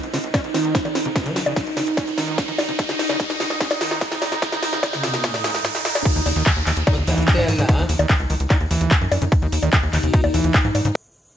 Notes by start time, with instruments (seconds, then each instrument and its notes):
Already playing: ambient pad D#4, riser
0.03 analog synth bass C#2, closed hi-hat
0.14 analog synth bass C#2, acid bass C#3, snare, open hi-hat
0.24 analog synth bass C#2, closed hi-hat
0.34 acid bass C#4, kick, snare, closed hi-hat, high bongo
0.44 analog synth bass C#2, closed hi-hat
0.54 analog synth bass C#2, acid bass D#3, snare, open hi-hat
0.65 analog synth bass C#2, closed hi-hat
0.75 acid bass C3, kick, snare, closed hi-hat
0.85 analog synth bass F2, acid bass D#3, closed hi-hat, high bongo
0.95 analog synth bass F2, snare, open hi-hat
1.05 analog synth bass F2, acid bass C3, closed hi-hat
1.16 kick, snare, closed hi-hat
1.26 analog synth bass C#2, acid bass C#3, closed hi-hat
1.36 analog synth bass C#2, snare, open hi-hat
1.46 analog synth bass C#2, acid bass C#3, closed hi-hat, high bongo
1.56 acid bass C#3, kick, snare, closed hi-hat
1.67 analog synth bass G#1, closed hi-hat
1.77 analog synth bass G#1, acid bass C#3, snare, open hi-hat
1.87 analog synth bass G#1, closed hi-hat
1.97 acid bass C#4, kick, snare, closed hi-hat, high bongo
2.07 analog synth bass C#2, closed hi-hat
2.18 analog synth bass C#2, acid bass D#3, snare, open hi-hat
2.28 analog synth bass C#2, closed hi-hat
2.38 acid bass C3, kick, snare, closed hi-hat
2.48 analog synth bass C#2, acid bass D#3, closed hi-hat
2.58 analog synth bass C#2, snare, open hi-hat, high bongo
2.69 analog synth bass C#2, acid bass C3, closed hi-hat
2.79 kick, snare, closed hi-hat
2.89 analog synth bass C#2, acid bass C#3, snare, closed hi-hat
2.99 analog synth bass C#2, snare, open hi-hat
3.09 analog synth bass C#2, acid bass C#3, snare, closed hi-hat, high bongo
3.20 acid bass C#3, kick, snare, closed hi-hat
3.30 analog synth bass C#2, snare, closed hi-hat
3.40 analog synth bass C#2, acid bass C#3, snare, open hi-hat
3.50 analog synth bass C#2, snare, closed hi-hat
3.61 acid bass C#4, kick, snare, closed hi-hat
3.71 analog synth bass C#2, snare, closed hi-hat, high bongo
3.81 analog synth bass C#2, acid bass D#3, snare, open hi-hat
3.91 analog synth bass C#2, snare, closed hi-hat
4.01 acid bass C3, kick, snare, closed hi-hat
4.12 analog synth bass F2, acid bass D#3, snare, closed hi-hat
4.22 analog synth bass F2, snare, open hi-hat, high bongo
4.32 analog synth bass F2, acid bass C3, snare, closed hi-hat
4.42 kick, snare, closed hi-hat
4.52 analog synth bass C#2, acid bass C#3, snare, closed hi-hat
4.63 analog synth bass C#2, snare, open hi-hat
4.73 analog synth bass C#2, acid bass C#3, snare, closed hi-hat
4.83 acid bass C#3, kick, snare, closed hi-hat, high bongo
4.93 analog synth bass G#1, snare, closed hi-hat
5.03 analog synth bass G#1, acid bass C#3, snare, open hi-hat
5.14 analog synth bass G#1, snare, closed hi-hat
5.24 acid bass C#4, kick, snare, closed hi-hat, swell
5.34 analog synth bass C#2, snare, closed hi-hat, high bongo
5.44 analog synth bass C#2, acid bass C#4, snare, open hi-hat
5.54 analog synth bass C#2, snare, closed hi-hat
5.65 acid bass D#3, kick, snare, closed hi-hat
5.75 analog synth bass F2, acid bass C#3, snare, closed hi-hat
5.85 analog synth bass F2, acid bass D#3, snare, open hi-hat
5.95 analog synth bass F2, acid bass C#3, snare, closed hi-hat, high bongo
6.05 ambient pad D#4, kick, closed hi-hat, crash, downlifter
6.16 analog synth bass D#2, acid bass D#3, closed hi-hat
6.26 analog synth bass D#2, open hi-hat, high bongo
6.36 analog synth bass D#2, acid bass D#3, closed hi-hat
6.46 acid bass D#3, kick, clap, closed hi-hat
6.56 analog synth bass D#2, closed hi-hat
6.67 analog synth bass D#2, acid bass D#3, clap, open hi-hat
6.77 analog synth bass D#2, closed hi-hat
6.87 acid bass D#4, kick, closed hi-hat, high bongo
6.97 analog synth bass D#2, closed hi-hat
7.07 analog synth bass D#2, acid bass E3, open hi-hat
7.18 analog synth bass D#2, closed hi-hat
7.28 acid bass C#3, kick, clap, closed hi-hat
7.38 analog synth bass G#2, acid bass E3, closed hi-hat, high bongo
7.48 analog synth bass G#2, open hi-hat
7.58 analog synth bass G#2, acid bass C#3, closed hi-hat
7.69 kick, closed hi-hat
7.79 analog synth bass D#2, acid bass D#3, closed hi-hat
7.89 analog synth bass D#2, open hi-hat
7.99 analog synth bass D#2, acid bass D#3, closed hi-hat, high bongo
8.10 acid bass D#3, kick, clap, closed hi-hat
8.20 analog synth bass C#2, closed hi-hat
8.30 analog synth bass C#2, acid bass D#3, open hi-hat
8.40 analog synth bass C#2, closed hi-hat
8.50 acid bass D#4, kick, clap, closed hi-hat, high bongo
8.61 analog synth bass D#2, closed hi-hat
8.71 analog synth bass D#2, acid bass E3, open hi-hat
8.81 analog synth bass D#2, closed hi-hat
8.91 acid bass C#3, kick, clap, closed hi-hat
9.01 analog synth bass F#2, acid bass E3, closed hi-hat
9.12 analog synth bass F#2, open hi-hat, high bongo
9.22 analog synth bass F#2, acid bass C#3, closed hi-hat
9.32 kick, closed hi-hat
9.42 analog synth bass D#2, acid bass D#3, closed hi-hat
9.52 analog synth bass D#2, open hi-hat
9.63 analog synth bass D#2, acid bass D#3, closed hi-hat, high bongo
9.73 acid bass D#3, kick, clap, closed hi-hat
9.83 analog synth bass D#2, closed hi-hat
9.93 analog synth bass D#2, acid bass D#3, clap, open hi-hat
10.03 analog synth bass D#2, closed hi-hat
10.14 acid bass D#4, kick, closed hi-hat
10.24 analog synth bass D#2, closed hi-hat, high bongo
10.34 analog synth bass D#2, acid bass E3, open hi-hat
10.44 analog synth bass D#2, closed hi-hat
10.54 acid bass C#3, kick, clap, closed hi-hat
10.65 analog synth bass G#2, acid bass E3, closed hi-hat
10.75 analog synth bass G#2, open hi-hat, high bongo
10.85 analog synth bass G#2, acid bass C#3, closed hi-hat